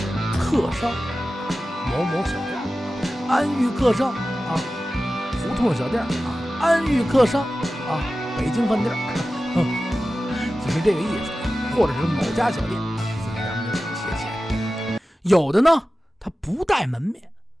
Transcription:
Already playing: fingered electric bass G1, distorted electric guitar G2, string machine B3 E4 F#4 G4 C#5
0.13 fingered electric bass A1, distorted electric guitar A2
0.33 fingered electric bass E1, distorted electric guitar E2, mid tom, maracas
0.54 floor tom
0.71 fingered electric bass G1, distorted electric guitar G3, string machine D4 G4 B4 B5, lead electric guitar C#5, kick, crash
0.92 fingered electric bass E1
1.09 distorted electric guitar B3, lead electric guitar B4
1.48 distorted electric guitar D4, lead electric guitar B4, snare, open hi-hat
1.86 distorted electric guitar G4, lead electric guitar G4, kick
2.24 fingered electric bass G2, distorted electric guitar B3, kick, open hi-hat
2.63 fingered electric bass G2, distorted electric guitar D4
3.01 distorted electric guitar B3, snare, open hi-hat
3.41 fingered electric bass G2, distorted electric guitar G3
3.79 fingered electric bass B1, distorted electric guitar G3, lead electric guitar C#5, kick, open hi-hat
4.16 fingered electric bass B1, distorted electric guitar B3, lead electric guitar B4
4.54 distorted electric guitar D4, lead electric guitar B4, snare, open hi-hat
4.92 fingered electric bass B1, distorted electric guitar G4, lead electric guitar D5, kick
5.32 fingered electric bass B1, distorted electric guitar B3, kick, open hi-hat
5.71 distorted electric guitar D4
5.90 fingered electric bass D2
6.09 fingered electric bass E2, distorted electric guitar B3, snare, open hi-hat
6.48 distorted electric guitar G3
6.86 fingered electric bass B1, distorted electric guitar B2, lead electric guitar C#5, string machine F#5 B5, kick, open hi-hat
7.06 fingered electric bass A1
7.24 distorted electric guitar B3, lead electric guitar B4
7.61 distorted electric guitar D4, lead electric guitar B4, snare, open hi-hat
7.99 lead electric guitar F#4, distorted electric guitar F#4, kick
8.38 fingered electric bass B2, distorted electric guitar B3, kick, open hi-hat
8.77 fingered electric bass B2, distorted electric guitar D4, lead electric guitar A4
9.14 distorted electric guitar B3, lead electric guitar B4, snare, open hi-hat
9.32 lead electric guitar C#5
9.55 fingered electric bass B2, distorted electric guitar F#3
9.90 fingered electric bass D2, distorted electric guitar B2, lead electric guitar D5, string machine E5, kick, open hi-hat
10.28 fingered electric bass D2, lead electric guitar F#5
10.33 distorted electric guitar B3
10.67 distorted electric guitar D4, lead electric guitar D5, snare, open hi-hat
11.04 fingered electric bass D2, distorted electric guitar F#4, lead electric guitar C#5
11.43 fingered electric bass D2, distorted electric guitar B3, lead electric guitar B4, kick, open hi-hat
11.83 distorted electric guitar D4, kick
12.00 fingered electric bass F#2, lead electric guitar D5
12.21 fingered electric bass A2, distorted electric guitar B3, snare, open hi-hat
12.59 fingered electric bass A1, distorted electric guitar A2, string machine A4 C#5 C#6, kick
12.98 distorted electric guitar A2, lead electric guitar E5, open hi-hat
13.16 fingered electric bass F#1
13.35 distorted electric guitar A3, lead electric guitar F#5
13.73 distorted electric guitar C#4, snare, open hi-hat
14.11 distorted electric guitar A4, lead electric guitar E5, kick
14.20 lead electric guitar F#5
14.27 lead electric guitar E5
14.50 fingered electric bass A2, distorted electric guitar A3, lead electric guitar C#5, kick, open hi-hat
14.88 fingered electric bass A2, distorted electric guitar C#4

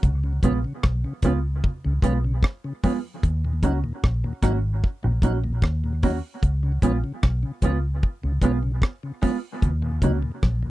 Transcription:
0.03 fingered electric bass C#2, kick, hi-hat pedal, low conga
0.24 tonewheel organ C#3
0.43 fingered electric bass A#1, tonewheel organ F3 B3 C#4, clean electric guitar G#3 B3 F4, kick, closed hi-hat, low conga
0.64 tonewheel organ C#3
0.83 fingered electric bass B1, kick, cross-stick, high conga
1.04 tonewheel organ C#3
1.22 fingered electric bass C#2, tonewheel organ F3 B3 C#4, clean electric guitar G#3 B3 F4, kick, closed hi-hat, low conga
1.64 kick, low conga
1.85 fingered electric bass C#2, tonewheel organ C#3
2.02 fingered electric bass B1, tonewheel organ F3 B3 C#4, clean electric guitar G#3 B3 F4, kick, closed hi-hat
2.25 tonewheel organ C#3
2.43 kick, cross-stick
2.64 tonewheel organ C#3
2.83 tonewheel organ F3 B3 C#4, clean electric guitar G#3 B3 F4, kick, open hi-hat, high conga
3.23 fingered electric bass D#2, kick, hi-hat pedal
3.44 tonewheel organ D#2 A#2
3.63 fingered electric bass C#2, tonewheel organ F#3 C#4 D#4, clean electric guitar A#3 C#4 F#4, kick, closed hi-hat
3.84 tonewheel organ D#2 A#2
4.04 fingered electric bass A#1, kick, cross-stick
4.24 tonewheel organ D#2 A#2
4.43 fingered electric bass G#1, tonewheel organ F#3 C#4 D#4, clean electric guitar A#3 C#4 F#4, kick, cross-stick, closed hi-hat
4.84 kick
5.03 fingered electric bass A#1, tonewheel organ D#2 A#2, muted clean electric guitar stroke
5.22 fingered electric bass A#1, tonewheel organ F#3 C#4 D#4, clean electric guitar A#3 C#4 F#4, kick, closed hi-hat
5.44 tonewheel organ D#2 A#2
5.62 fingered electric bass D#2, kick, cross-stick
5.84 tonewheel organ D#2 A#2
6.03 tonewheel organ F#3 C#4 D#4, clean electric guitar A#3 C#4 F#4, kick, open hi-hat
6.43 fingered electric bass C#2, kick, hi-hat pedal
6.63 tonewheel organ C#3
6.82 fingered electric bass A#1, tonewheel organ F3 B3 C#4, clean electric guitar G#3 B3 F4, kick, closed hi-hat
7.04 tonewheel organ C#3
7.23 fingered electric bass B1, kick, cross-stick
7.43 tonewheel organ C#3
7.62 fingered electric bass C#2, tonewheel organ F3 B3 C#4, clean electric guitar G#3 B3 F4, kick, closed hi-hat
8.03 kick
8.23 fingered electric bass C#2, tonewheel organ C#3
8.42 fingered electric bass B1, tonewheel organ F3 B3 C#4, clean electric guitar G#3 B3 F4, kick, closed hi-hat
8.63 tonewheel organ C#3
8.82 kick, cross-stick
9.03 tonewheel organ C#3
9.22 tonewheel organ F3 B3 C#4, clean electric guitar G#3 B3 F4, kick, open hi-hat
9.62 fingered electric bass D#2, kick, hi-hat pedal, low conga
9.82 tonewheel organ D#2 A#2
10.02 fingered electric bass C#2, tonewheel organ F#3 C#4 D#4, clean electric guitar A#3 C#4 F#4, kick, closed hi-hat, low conga
10.22 tonewheel organ D#2 A#2
10.43 fingered electric bass A#1, kick, cross-stick, high conga
10.63 tonewheel organ D#2 A#2

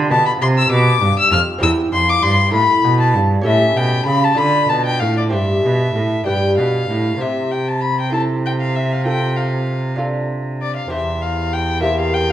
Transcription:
Already playing: cello D3, lute F4 G4
0.10 cello B2, lute B2, violin A5
0.26 violin B5
0.40 cello C3, lute C3, violin C6
0.58 violin E6
0.70 cello B2, lute B2, violin D6
1.01 cello G2, lute G2
1.19 violin E6
1.31 cello F2, lute F2, violin F6
1.58 cello E2, lute C4 E4 G4
1.63 lute E2, violin E6
1.92 lute F2, cello F2, violin C6
2.09 violin D6
2.22 lute G2, cello G2, violin C6
2.49 lute C4 E4 A4
2.53 lute A2, cello A2, violin B5
2.84 cello B2, lute B2
3.00 violin A5
3.14 cello G2, lute G2
3.41 cello A2, lute C#4 G4 A4
3.46 lute A2, violin E5
3.75 cello B2, lute B2, violin G5
4.06 cello C#3, lute C#3, violin B5
4.24 violin A5
4.34 cello D3, lute D4 F4 A4, violin B5
4.38 lute D3
4.69 cello B2, lute B2, violin A5
4.86 violin G5
5.00 lute A2, cello A2, violin F5
5.17 violin D5
5.29 cello G2, lute C4 G4 C5, violin E5
5.34 lute G2
5.64 cello B2, lute B2
5.95 cello A2, lute A2
6.24 cello G2, lute D4 G4 B4, violin G5
6.29 lute G2
6.58 cello B2, lute B2, violin F5
6.90 cello A2, lute A2
7.18 lute C4 G4 C5, violin E5
7.22 cello C3, lute C3
7.52 violin G5
7.68 violin A5
7.81 violin B5
8.01 violin G5
8.10 lute C4 E4 A4, violin A5
8.46 violin G5
8.60 violin F5
8.76 violin E5
8.92 violin F5
9.04 lute C4 F4 A4, violin G5
9.36 violin F5
9.96 lute D4 F4 A4
10.62 violin D5
10.76 violin F5
10.88 lute C4 G4 C5, violin E5
10.92 cello E2, lute E2
11.22 violin F5
11.53 violin G5
11.80 lute A#3 G4 C5, violin E5
11.99 violin F5
12.14 violin G5

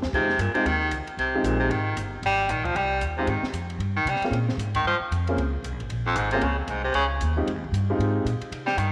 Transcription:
0.02 upright bass E2, snare
0.13 upright bass F2, baritone saxophone C3, grand piano G#3 C4 D#4 F4 G4, kick, crash
0.29 snare
0.38 upright bass G2, baritone saxophone A#2, hi-hat pedal, ride
0.54 baritone saxophone C3, grand piano G#3 C4 D#4 F4 G4, muted upright bass stroke, ride
0.65 upright bass D#2, baritone saxophone D#3, ride
0.91 upright bass C#2, hi-hat pedal, ride
1.07 muted upright bass stroke, ride
1.17 upright bass C2, baritone saxophone C3, ride
1.35 grand piano G#3 C4 D#4 F4 G4
1.43 upright bass A#1, baritone saxophone A#2, hi-hat pedal, ride
1.59 baritone saxophone C3
1.71 upright bass G#1, baritone saxophone D#3, ride
1.97 upright bass G1, hi-hat pedal, ride
2.23 upright bass G#1, baritone saxophone G3, ride
2.49 upright bass A#1, baritone saxophone D#3, hi-hat pedal, ride
2.65 baritone saxophone F3, kick, ride
2.75 upright bass C2, baritone saxophone G3, ride
3.01 upright bass D#2, hi-hat pedal, ride
3.17 baritone saxophone C3, grand piano G#3 C4 D#4 F4 G4
3.27 upright bass G#2, baritone saxophone D#3, ride
3.42 muted upright bass stroke, snare
3.53 upright bass F2, hi-hat pedal, ride
3.70 ride
3.79 upright bass G2, ride
3.96 baritone saxophone D#3
4.05 upright bass C3, baritone saxophone G3, hi-hat pedal, ride
4.16 snare
4.21 grand piano A#3 C4 C#4 F4 G#4, muted upright bass stroke, snare, ride
4.31 upright bass A#2, ride
4.49 snare
4.57 upright bass G#2, hi-hat pedal, ride
4.75 baritone saxophone D#3, kick, ride
4.84 upright bass G2, baritone saxophone F3
5.00 muted upright bass stroke
5.11 upright bass F2, hi-hat pedal, ride
5.27 grand piano A#3 C4 C#4 F4 G#4, ride
5.37 upright bass C#2, ride
5.63 upright bass C2, hi-hat pedal, ride
5.72 upright bass A#1
5.80 upright bass G#1, ride
5.89 upright bass A#1, ride
6.07 baritone saxophone F2
6.16 upright bass G#1, baritone saxophone G#2, hi-hat pedal, ride
6.31 baritone saxophone C3, grand piano A#3 C4 C#4 F4 G#4, ride
6.41 upright bass C#2, baritone saxophone C#3, ride
6.59 baritone saxophone F2
6.68 upright bass C2, baritone saxophone G#2, hi-hat pedal, ride
6.84 baritone saxophone C3
6.94 upright bass C#2, baritone saxophone C#3, ride
7.21 upright bass D#2, hi-hat pedal, ride
7.37 grand piano G#3 C4 D#4 F4 G4
7.47 upright bass F2, ride
7.56 upright bass D#2
7.64 upright bass C2
7.72 upright bass G2, hi-hat pedal, ride
7.90 grand piano G#3 C4 D#4 F4 G4
7.99 upright bass G#2, ride
8.25 upright bass A#2, hi-hat pedal, ride
8.41 muted upright bass stroke, ride
8.52 upright bass C3, ride
8.66 baritone saxophone G3, snare
8.77 upright bass G2, baritone saxophone D#3, hi-hat pedal, ride

